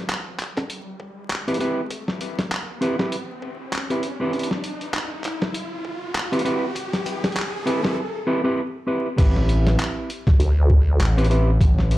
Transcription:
0.00 riser medium
0.09 clap loud
0.09 closed hi-hat medium
0.39 clap medium
0.39 closed hi-hat medium
0.57 kick loud
0.57 snare soft
0.70 closed hi-hat medium
1.00 kick loud
1.30 clap loud
1.30 closed hi-hat medium
1.48 1.59 C4 medium
1.48 1.59 E4 medium
1.48 1.59 G4 medium
1.48 1.59 B4 loud
1.48 closed hi-hat soft
1.54 closed hi-hat medium
1.60 1.80 C4 medium
1.60 1.80 E4 medium
1.60 1.80 G4 medium
1.60 1.80 B4 loud
1.60 closed hi-hat medium
1.91 kick loud
1.91 closed hi-hat medium
2.08 snare soft
2.21 kick medium
2.21 closed hi-hat medium
2.39 snare medium
2.39 closed hi-hat soft
2.52 clap loud
2.52 closed hi-hat medium
2.81 2.97 C4 loud
2.81 2.97 E4 medium
2.81 2.97 G4 medium
2.81 2.97 B4 loud
2.81 closed hi-hat medium
2.99 3.15 C4 medium
2.99 3.15 E4 medium
2.99 3.15 G4 medium
2.99 3.15 B4 loud
2.99 kick loud
2.99 snare medium
3.12 closed hi-hat medium
3.42 kick loud
3.73 clap loud
3.73 closed hi-hat medium
3.90 4.06 C4 medium
3.90 4.06 E4 medium
3.90 4.06 G4 medium
3.90 4.06 B4 medium
3.90 closed hi-hat soft
4.03 kick medium
4.03 closed hi-hat medium
4.20 4.49 C4 loud
4.20 4.49 E4 medium
4.20 4.49 G4 medium
4.20 4.49 B4 loud
4.33 kick loud
4.33 closed hi-hat soft
4.39 closed hi-hat soft
4.43 closed hi-hat medium
4.51 snare soft
4.64 closed hi-hat medium
4.81 closed hi-hat soft
4.94 clap loud
4.94 closed hi-hat medium
5.24 clap medium
5.24 closed hi-hat medium
5.42 kick loud
5.42 snare medium
5.54 closed hi-hat medium
5.85 kick loud
6.15 clap loud
6.15 closed hi-hat medium
6.32 6.43 C4 medium
6.32 6.43 E4 medium
6.32 6.43 G4 medium
6.32 6.43 B4 loud
6.32 closed hi-hat soft
6.39 closed hi-hat medium
6.45 6.65 C4 medium
6.45 6.65 E4 medium
6.45 6.65 G4 medium
6.45 6.65 B4 loud
6.45 closed hi-hat medium
6.75 kick loud
6.75 closed hi-hat medium
6.93 snare soft
6.93 closed hi-hat soft
7.06 kick medium
7.06 closed hi-hat medium
7.24 snare medium
7.24 closed hi-hat soft
7.32 closed hi-hat soft
7.37 clap loud
7.37 closed hi-hat medium
7.66 7.81 C4 loud
7.66 7.81 E4 medium
7.66 7.81 G4 medium
7.66 7.81 B4 loud
7.66 closed hi-hat medium
7.83 8.00 C4 medium
7.83 8.00 E4 medium
7.83 8.00 G4 medium
7.83 8.00 B4 medium
7.83 kick loud
7.83 snare medium
8.27 8.41 C4 loud
8.27 8.40 E4 medium
8.27 8.41 G4 medium
8.27 8.40 B4 loud
8.44 8.60 C4 medium
8.44 8.60 E4 medium
8.44 8.60 G4 medium
8.44 8.60 B4 loud
8.87 9.07 C4 medium
8.87 9.07 E4 medium
8.87 9.07 G4 medium
8.87 9.07 B4 medium
9.17 9.77 A1 medium
9.17 10.09 C4 medium
9.17 10.09 E4 medium
9.17 10.09 G4 medium
9.17 10.09 B4 loud
9.17 kick loud
9.17 closed hi-hat medium
9.17 crash loud
9.36 snare soft
9.49 closed hi-hat medium
9.67 snare medium
9.67 closed hi-hat soft
9.79 clap loud
9.79 closed hi-hat medium
10.10 closed hi-hat medium
10.27 kick loud
10.27 snare medium
10.40 10.98 D2 medium
10.40 closed hi-hat medium
10.70 kick loud
11.00 11.59 A1 loud
11.00 clap loud
11.00 closed hi-hat medium
11.17 11.28 C4 loud
11.17 11.28 E4 medium
11.17 11.28 G4 medium
11.17 11.28 B4 loud
11.17 closed hi-hat medium
11.24 closed hi-hat medium
11.30 11.50 C4 medium
11.30 11.50 E4 medium
11.30 11.50 G4 medium
11.30 11.50 B4 loud
11.30 closed hi-hat medium
11.61 11.97 A1 medium
11.61 kick loud
11.61 closed hi-hat medium
11.79 snare soft
11.91 closed hi-hat medium

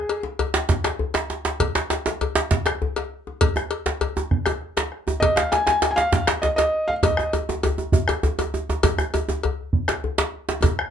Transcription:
0.00 0.20 G#4 medium
0.09 cowbell soft
0.23 djembe slap medium
0.23 djembe tone soft
0.39 cowbell soft
0.39 djembe slap soft
0.39 djembe bass medium
0.54 djembe slap medium
0.69 bombo low medium
0.69 djembe slap medium
0.84 bombo rim medium
0.84 cowbell soft
0.84 djembe slap soft
0.84 djembe slap medium
0.84 djembe tone soft
0.99 djembe bass medium
1.14 cowbell soft
1.14 djembe slap loud
1.14 djembe slap medium
1.30 djembe slap medium
1.45 djembe slap medium
1.45 djembe slap soft
1.45 djembe tone soft
1.60 bombo rim soft
1.60 bombo low medium
1.60 cowbell medium
1.60 djembe slap soft
1.60 djembe bass medium
1.75 bombo rim medium
1.75 djembe slap medium
1.78 djembe slap soft
1.90 cowbell soft
1.90 djembe slap medium
2.06 djembe slap medium
2.08 djembe slap medium
2.08 djembe tone medium
2.21 cowbell soft
2.21 djembe bass medium
2.35 djembe slap medium
2.51 bombo low medium
2.51 djembe slap medium
2.66 bombo rim medium
2.66 cowbell soft
2.66 djembe slap medium
2.66 djembe slap soft
2.66 djembe tone medium
2.82 djembe bass medium
2.96 cowbell soft
2.96 djembe slap medium
3.27 djembe slap soft
3.27 djembe tone medium
3.41 bombo rim soft
3.41 bombo low medium
3.41 cowbell medium
3.41 djembe bass medium
3.56 bombo rim medium
3.56 djembe slap soft
3.56 djembe tone medium
3.71 cowbell soft
3.86 bombo rim soft
3.86 djembe slap medium
3.86 djembe tone medium
4.01 bombo rim soft
4.01 cowbell soft
4.01 djembe bass medium
4.16 djembe slap soft
4.16 djembe tone medium
4.31 bombo rim soft
4.31 bombo low medium
4.31 djembe slap soft
4.46 bombo rim medium
4.46 cowbell soft
4.46 djembe tone soft
4.46 djembe tone medium
4.61 djembe slap soft
4.77 cowbell soft
4.77 djembe slap soft
4.77 djembe slap medium
4.92 bombo rim soft
5.07 djembe tone soft
5.07 djembe tone medium
5.20 5.35 D#5 medium
5.20 bombo rim soft
5.20 bombo low medium
5.20 cowbell medium
5.20 djembe slap soft
5.20 djembe bass medium
5.36 5.51 F5 medium
5.36 bombo rim medium
5.36 djembe slap soft
5.36 djembe slap medium
5.52 5.65 G#5 medium
5.52 cowbell soft
5.52 djembe slap medium
5.67 5.89 G#5 medium
5.67 djembe slap medium
5.67 djembe slap soft
5.67 djembe tone soft
5.82 cowbell soft
5.82 djembe slap medium
5.82 djembe slap soft
5.91 5.98 G#5 medium
5.96 6.25 F5 medium
5.96 djembe slap medium
6.13 bombo low loud
6.13 djembe slap medium
6.27 bombo rim medium
6.27 cowbell soft
6.27 djembe slap medium
6.27 djembe slap soft
6.27 djembe tone soft
6.42 6.47 D#5 medium
6.42 djembe slap medium
6.42 djembe bass medium
6.56 6.88 D#5 medium
6.56 cowbell soft
6.56 djembe slap soft
6.56 djembe slap medium
6.88 6.93 F5 medium
6.88 djembe slap soft
6.88 djembe tone medium
7.03 7.35 D#5 medium
7.03 bombo rim soft
7.03 bombo low medium
7.03 cowbell medium
7.03 djembe slap soft
7.03 djembe tone medium
7.03 djembe bass medium
7.17 bombo rim medium
7.17 djembe tone medium
7.33 cowbell soft
7.33 djembe tone medium
7.49 djembe slap medium
7.49 djembe tone medium
7.63 cowbell soft
7.63 djembe tone medium
7.63 djembe bass medium
7.78 djembe tone medium
7.92 bombo low loud
7.92 djembe tone medium
8.08 bombo rim medium
8.08 cowbell soft
8.08 djembe slap soft
8.08 djembe tone medium
8.08 djembe tone soft
8.23 djembe tone medium
8.23 djembe bass medium
8.39 cowbell soft
8.39 djembe slap medium
8.39 djembe tone medium
8.54 djembe tone medium
8.69 djembe slap soft
8.69 djembe tone medium
8.83 bombo rim soft
8.83 bombo low medium
8.83 cowbell medium
8.83 djembe slap soft
8.83 djembe tone loud
8.83 djembe bass medium
8.98 bombo rim medium
8.98 djembe slap soft
8.98 djembe tone medium
9.14 cowbell soft
9.14 djembe tone medium
9.29 djembe slap medium
9.29 djembe tone medium
9.43 cowbell soft
9.43 djembe slap soft
9.43 djembe bass medium
9.73 bombo low medium
9.88 bombo rim medium
9.88 cowbell soft
9.88 djembe slap medium
9.88 djembe slap soft
9.88 djembe tone soft
10.04 djembe bass medium
10.18 cowbell soft
10.18 djembe slap medium
10.18 djembe slap soft
10.49 djembe slap medium
10.49 djembe slap soft
10.49 djembe tone soft
10.62 bombo low medium
10.62 cowbell soft
10.62 djembe tone medium
10.62 djembe bass medium
10.79 bombo rim medium

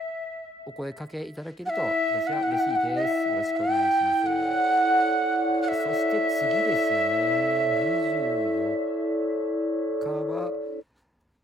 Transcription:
0.00 0.46 E5 medium
1.56 9.65 E4 medium
1.66 2.28 E5 medium
1.66 1.71 F#5 medium
2.27 2.34 F#5 medium
2.33 2.45 G5 medium
2.43 2.53 F#5 medium
2.52 2.62 G5 medium
2.60 2.72 F#5 medium
2.70 2.77 G5 medium
2.76 2.95 F#5 medium
2.96 3.58 E5 medium
3.57 4.28 G5 medium
4.14 10.38 A4 medium
4.21 10.41 C#5 soft
4.26 10.44 D5 soft
4.26 5.62 F#5 medium
5.62 5.70 F#5 medium
5.68 8.72 E5 medium
10.62 10.84 D4 soft

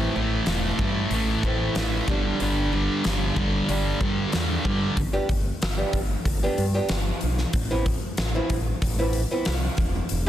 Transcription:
0.00 0.14 A2 medium
0.00 0.14 E3 medium
0.00 0.14 A3 medium
0.00 0.15 C4 medium
0.16 0.39 A1 medium
0.16 0.45 A2 medium
0.16 0.45 E3 medium
0.16 0.48 A3 medium
0.46 0.70 E1 medium
0.46 0.76 A2 medium
0.46 0.77 E3 medium
0.46 0.81 A3 medium
0.46 snare loud
0.46 open hi-hat soft
0.79 1.02 G2 medium
0.79 1.09 A2 medium
0.79 1.09 E3 medium
0.79 1.14 A3 medium
0.79 kick medium
1.11 1.34 A1 medium
1.11 1.41 A2 medium
1.11 1.41 E3 medium
1.11 open hi-hat soft
1.15 1.45 A3 medium
1.43 1.67 A1 medium
1.43 1.74 A2 medium
1.43 1.74 E3 medium
1.43 1.78 A3 medium
1.43 1.75 C4 medium
1.43 kick medium
1.75 1.99 A1 medium
1.75 2.05 A2 medium
1.75 2.05 E3 medium
1.75 snare loud
1.75 open hi-hat soft
1.79 2.08 A3 loud
2.08 2.31 G1 medium
2.08 2.39 G2 medium
2.08 2.39 D3 medium
2.08 2.39 G3 medium
2.08 kick medium
2.40 2.87 G1 medium
2.40 2.70 G2 medium
2.40 2.71 D3 medium
2.40 2.71 G3 medium
2.40 open hi-hat soft
2.73 3.02 G2 medium
2.73 3.01 D3 medium
2.73 3.04 G3 medium
3.04 3.29 G1 medium
3.04 3.33 G2 medium
3.04 3.34 D3 medium
3.04 3.37 G3 medium
3.04 snare loud
3.04 open hi-hat soft
3.36 3.60 G1 medium
3.36 3.66 G2 medium
3.36 3.66 D3 medium
3.36 3.69 G3 medium
3.36 kick medium
3.69 3.92 G1 medium
3.69 3.99 G2 medium
3.69 3.99 D3 medium
3.69 3.99 G3 medium
3.69 open hi-hat soft
4.01 4.24 G2 medium
4.01 4.30 G2 medium
4.01 4.30 D3 medium
4.01 4.34 G3 medium
4.01 kick medium
4.32 4.57 E2 medium
4.32 4.62 G2 medium
4.32 4.62 D3 medium
4.32 4.64 G3 medium
4.32 snare loud
4.32 open hi-hat soft
4.65 4.94 G2 medium
4.65 4.89 G2 medium
4.65 4.94 D3 medium
4.65 4.96 G3 medium
4.65 kick medium
4.97 5.18 G1 medium
4.97 kick loud
4.97 open hi-hat medium
5.13 5.28 G3 medium
5.13 5.28 B3 medium
5.13 5.28 D4 medium
5.13 5.28 G4 medium
5.29 5.50 G1 medium
5.29 muted steel-string acoustic guitar stroke soft
5.29 kick medium
5.29 open hi-hat soft
5.61 5.83 G1 medium
5.61 muted steel-string acoustic guitar stroke soft
5.61 snare loud
5.61 open hi-hat medium
5.77 5.99 G3 medium
5.77 5.99 B3 medium
5.77 5.99 D4 medium
5.77 5.98 G4 medium
5.93 6.14 G1 medium
5.93 kick medium
5.93 open hi-hat soft
6.25 6.46 G1 medium
6.25 muted steel-string acoustic guitar stroke soft
6.25 kick medium
6.25 open hi-hat medium
6.43 6.64 G3 medium
6.43 6.64 B3 medium
6.43 6.64 D4 medium
6.43 6.63 G4 medium
6.58 6.79 G2 medium
6.58 open hi-hat medium
6.74 6.96 G3 medium
6.74 6.96 B3 medium
6.74 6.95 D4 medium
6.74 6.95 G4 medium
6.89 7.11 G1 medium
6.89 snare loud
6.89 open hi-hat medium
7.21 7.43 B1 medium
7.21 open hi-hat soft
7.38 muted steel-string acoustic guitar stroke medium
7.38 snare soft
7.53 7.96 A1 medium
7.53 kick medium
7.53 open hi-hat medium
7.71 7.85 E3 medium
7.71 7.86 B3 medium
7.71 7.86 C4 medium
7.71 7.86 E4 medium
7.86 muted steel-string acoustic guitar stroke soft
7.86 kick medium
7.86 open hi-hat medium
8.17 8.39 A1 medium
8.17 muted steel-string acoustic guitar stroke soft
8.17 snare loud
8.17 open hi-hat medium
8.35 8.56 E3 medium
8.35 8.56 B3 medium
8.35 8.56 C4 medium
8.35 8.56 E4 medium
8.50 8.71 A1 medium
8.50 kick medium
8.50 open hi-hat medium
8.82 9.24 A1 medium
8.82 muted steel-string acoustic guitar stroke soft
8.82 kick medium
8.82 open hi-hat medium
8.99 9.20 E3 medium
8.99 9.20 B3 medium
8.99 9.20 C4 medium
8.99 9.20 E4 medium
9.13 open hi-hat medium
9.31 9.52 E3 medium
9.31 9.52 B3 medium
9.31 9.52 C4 medium
9.31 9.52 E4 medium
9.45 9.68 C2 medium
9.45 snare loud
9.45 open hi-hat medium
9.77 9.99 E1 medium
9.77 kick medium
9.77 open hi-hat soft
9.95 muted steel-string acoustic guitar stroke medium
10.09 10.28 E1 medium
10.09 open hi-hat medium

